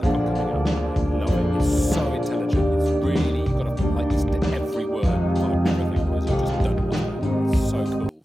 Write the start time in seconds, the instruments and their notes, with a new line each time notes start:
0.01 fingered electric bass A#1, nylon-string guitar A#2 D3 F3 A#3 D4 G#4, tonewheel organ A#3 F4 G#4, kick, closed hi-hat
0.06 tonewheel organ D5
0.35 closed hi-hat
0.53 fingered electric bass D2
0.65 nylon-string guitar F3 A#3 D4 G#4, snare, closed hi-hat
0.96 fingered electric bass D2, kick, closed hi-hat
1.27 fingered electric bass F2, nylon-string guitar A#2 D3 F3 A#3, kick, closed hi-hat
1.32 nylon-string guitar D4 G#4
1.60 fingered electric bass D2, kick, closed hi-hat
1.78 kick
1.91 snare, closed hi-hat
2.23 closed hi-hat
2.51 fingered electric bass D#2, nylon-string guitar D#3 G3 A#3, tonewheel organ A#3 D#4 G4, kick, closed hi-hat
2.56 nylon-string guitar D4 G4, tonewheel organ D5
2.86 closed hi-hat
3.03 fingered electric bass F2
3.15 fingered electric bass D#2, snare, closed hi-hat
3.46 fingered electric bass C2, kick, closed hi-hat
3.77 fingered electric bass D2, nylon-string guitar G3 A#3 D4, kick, closed hi-hat
3.81 nylon-string guitar G4
4.10 fingered electric bass D2, kick, closed hi-hat
4.28 kick
4.41 snare, closed hi-hat
4.72 closed hi-hat
5.01 nylon-string guitar F2 C3 D#3, fingered electric bass F2, tonewheel organ G#3 F4 G4, kick, closed hi-hat
5.05 nylon-string guitar G#3 D#4 G4, tonewheel organ D#5
5.35 closed hi-hat
5.53 fingered electric bass F2
5.65 snare, closed hi-hat
5.96 fingered electric bass D#2, kick, closed hi-hat
6.27 fingered electric bass C2, nylon-string guitar F2 C3 D#3 G#3 D#4 G4, kick, closed hi-hat
6.48 snare
6.59 fingered electric bass A#1, nylon-string guitar D#3 G#3 D#4 G4, kick, closed hi-hat
6.78 kick
6.92 snare, closed hi-hat
7.19 fingered electric bass G#1, nylon-string guitar G3 C4 D#4, tonewheel organ G#3 C4 G4, closed hi-hat
7.24 nylon-string guitar G#2 D#3, tonewheel organ D#5
7.53 kick, closed hi-hat
7.86 closed hi-hat
8.03 fingered electric bass G#1